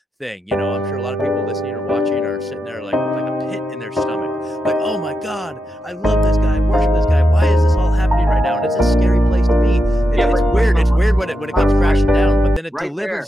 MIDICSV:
0, 0, Header, 1, 3, 480
1, 0, Start_track
1, 0, Tempo, 691244
1, 353, Time_signature, 4, 2, 24, 8
1, 8725, End_track
2, 0, Start_track
2, 0, Title_t, "Grand piano"
2, 0, Program_c, 0, 0
2, 356, Note_on_c, 0, 62, 56
2, 356, Note_on_c, 0, 71, 51
2, 357, Note_on_c, 0, 67, 56
2, 357, Note_on_c, 0, 74, 64
2, 358, Note_on_c, 0, 43, 50
2, 500, Control_c, 0, 64, 127
2, 744, Note_off_c, 0, 62, 0
2, 744, Note_off_c, 0, 67, 0
2, 744, Note_off_c, 0, 71, 0
2, 744, Note_off_c, 0, 74, 0
2, 828, Note_on_c, 0, 62, 54
2, 829, Note_on_c, 0, 68, 40
2, 831, Note_on_c, 0, 67, 52
2, 834, Note_on_c, 0, 74, 62
2, 876, Note_off_c, 0, 68, 0
2, 877, Note_on_c, 0, 71, 48
2, 1048, Note_off_c, 0, 43, 0
2, 1220, Note_off_c, 0, 62, 0
2, 1221, Note_off_c, 0, 67, 0
2, 1223, Note_off_c, 0, 74, 0
2, 1244, Note_off_c, 0, 71, 0
2, 1312, Note_on_c, 0, 62, 59
2, 1312, Note_on_c, 0, 67, 51
2, 1312, Note_on_c, 0, 71, 53
2, 1315, Note_on_c, 0, 74, 65
2, 2024, Note_off_c, 0, 67, 0
2, 2033, Note_off_c, 0, 62, 0
2, 2033, Note_off_c, 0, 71, 0
2, 2033, Note_on_c, 0, 63, 65
2, 2034, Note_off_c, 0, 74, 0
2, 2034, Note_on_c, 0, 67, 61
2, 2034, Note_on_c, 0, 72, 58
2, 2034, Note_on_c, 0, 75, 70
2, 2035, Note_on_c, 0, 48, 52
2, 2043, Control_c, 0, 64, 0
2, 2149, Control_c, 0, 64, 127
2, 2617, Note_off_c, 0, 63, 0
2, 2617, Note_off_c, 0, 67, 0
2, 2617, Note_off_c, 0, 72, 0
2, 2617, Note_off_c, 0, 75, 0
2, 2727, Note_off_c, 0, 48, 0
2, 2752, Note_on_c, 0, 67, 52
2, 2754, Note_on_c, 0, 63, 56
2, 2754, Note_on_c, 0, 75, 62
2, 2755, Note_on_c, 0, 72, 52
2, 3142, Note_off_c, 0, 67, 0
2, 3143, Note_off_c, 0, 63, 0
2, 3143, Note_off_c, 0, 72, 0
2, 3143, Note_off_c, 0, 75, 0
2, 3230, Note_on_c, 0, 63, 62
2, 3231, Note_on_c, 0, 75, 68
2, 3232, Note_on_c, 0, 67, 56
2, 3234, Note_on_c, 0, 72, 53
2, 4009, Note_off_c, 0, 63, 0
2, 4010, Note_off_c, 0, 75, 0
2, 4011, Note_off_c, 0, 67, 0
2, 4011, Note_off_c, 0, 72, 0
2, 4192, Note_on_c, 0, 44, 54
2, 4193, Note_on_c, 0, 68, 60
2, 4194, Note_on_c, 0, 63, 65
2, 4196, Note_on_c, 0, 72, 59
2, 4198, Note_on_c, 0, 75, 74
2, 4203, Control_c, 0, 64, 0
2, 4305, Control_c, 0, 64, 127
2, 4582, Note_off_c, 0, 63, 0
2, 4582, Note_off_c, 0, 68, 0
2, 4583, Note_off_c, 0, 72, 0
2, 4584, Note_off_c, 0, 75, 0
2, 4673, Note_on_c, 0, 68, 53
2, 4674, Note_on_c, 0, 72, 56
2, 4675, Note_on_c, 0, 63, 59
2, 4677, Note_on_c, 0, 77, 66
2, 4885, Note_off_c, 0, 44, 0
2, 5062, Note_off_c, 0, 68, 0
2, 5063, Note_off_c, 0, 63, 0
2, 5063, Note_off_c, 0, 72, 0
2, 5064, Note_off_c, 0, 77, 0
2, 5151, Note_on_c, 0, 63, 60
2, 5151, Note_on_c, 0, 68, 57
2, 5152, Note_on_c, 0, 72, 59
2, 5157, Note_on_c, 0, 75, 66
2, 5632, Note_off_c, 0, 72, 0
2, 5633, Note_on_c, 0, 82, 50
2, 5635, Note_off_c, 0, 75, 0
2, 5638, Note_on_c, 0, 77, 43
2, 5743, Note_on_c, 0, 80, 54
2, 5747, Note_off_c, 0, 82, 0
2, 5749, Note_on_c, 0, 75, 45
2, 5750, Note_off_c, 0, 77, 0
2, 5861, Note_off_c, 0, 80, 0
2, 5864, Note_off_c, 0, 75, 0
2, 5864, Note_on_c, 0, 77, 53
2, 5871, Note_on_c, 0, 72, 44
2, 5929, Note_off_c, 0, 63, 0
2, 5930, Note_off_c, 0, 68, 0
2, 5982, Note_off_c, 0, 77, 0
2, 5986, Note_off_c, 0, 72, 0
2, 5986, Note_on_c, 0, 75, 46
2, 5995, Note_on_c, 0, 70, 38
2, 6097, Note_off_c, 0, 70, 0
2, 6102, Note_on_c, 0, 62, 63
2, 6103, Note_on_c, 0, 65, 55
2, 6107, Note_on_c, 0, 46, 53
2, 6108, Note_on_c, 0, 70, 58
2, 6109, Note_on_c, 0, 74, 68
2, 6120, Control_c, 0, 64, 0
2, 6217, Note_off_c, 0, 75, 0
2, 6246, Control_c, 0, 64, 127
2, 6496, Note_off_c, 0, 62, 0
2, 6496, Note_off_c, 0, 65, 0
2, 6499, Note_off_c, 0, 70, 0
2, 6499, Note_off_c, 0, 74, 0
2, 6589, Note_on_c, 0, 62, 56
2, 6589, Note_on_c, 0, 70, 50
2, 6590, Note_on_c, 0, 65, 52
2, 6592, Note_on_c, 0, 74, 58
2, 6801, Note_off_c, 0, 46, 0
2, 6979, Note_off_c, 0, 62, 0
2, 6979, Note_off_c, 0, 70, 0
2, 6980, Note_off_c, 0, 65, 0
2, 6981, Note_off_c, 0, 74, 0
2, 7070, Note_on_c, 0, 62, 60
2, 7071, Note_on_c, 0, 65, 54
2, 7071, Note_on_c, 0, 70, 55
2, 7073, Note_on_c, 0, 77, 66
2, 7848, Note_off_c, 0, 62, 0
2, 7848, Note_off_c, 0, 65, 0
2, 7848, Note_off_c, 0, 70, 0
2, 7850, Note_off_c, 0, 77, 0
2, 8032, Note_on_c, 0, 43, 54
2, 8032, Note_on_c, 0, 62, 67
2, 8032, Note_on_c, 0, 67, 60
2, 8033, Note_on_c, 0, 74, 67
2, 8034, Note_on_c, 0, 71, 64
2, 8040, Control_c, 0, 64, 0
2, 8141, Control_c, 0, 64, 127
2, 8323, Note_off_c, 0, 62, 0
2, 8323, Note_off_c, 0, 67, 0
2, 8323, Note_off_c, 0, 74, 0
2, 8324, Note_off_c, 0, 71, 0
2, 8388, Note_on_c, 0, 71, 65
2, 8389, Note_on_c, 0, 62, 65
2, 8389, Note_on_c, 0, 67, 61
2, 8390, Note_on_c, 0, 74, 76
2, 8681, Note_off_c, 0, 62, 0
2, 8681, Note_off_c, 0, 67, 0
2, 8681, Note_off_c, 0, 71, 0
2, 8682, Note_off_c, 0, 74, 0
2, 8723, Note_off_c, 0, 43, 0
2, 8725, End_track
3, 0, Start_track
3, 0, Title_t, "Sub bass"
3, 0, Program_c, 1, 38
3, 4196, Note_on_c, 1, 32, 92
3, 4530, Note_off_c, 1, 32, 0
3, 4558, Note_on_c, 1, 32, 75
3, 4890, Note_off_c, 1, 32, 0
3, 4919, Note_on_c, 1, 39, 80
3, 5368, Note_off_c, 1, 39, 0
3, 5390, Note_on_c, 1, 32, 85
3, 5843, Note_off_c, 1, 32, 0
3, 6111, Note_on_c, 1, 34, 93
3, 6446, Note_off_c, 1, 34, 0
3, 6467, Note_on_c, 1, 34, 76
3, 6804, Note_off_c, 1, 34, 0
3, 6829, Note_on_c, 1, 29, 77
3, 7282, Note_off_c, 1, 29, 0
3, 7312, Note_on_c, 1, 34, 90
3, 7764, Note_off_c, 1, 34, 0
3, 8027, Note_on_c, 1, 31, 95
3, 8363, Note_off_c, 1, 31, 0
3, 8389, Note_on_c, 1, 32, 71
3, 8724, Note_off_c, 1, 32, 0
3, 8725, End_track
0, 0, End_of_file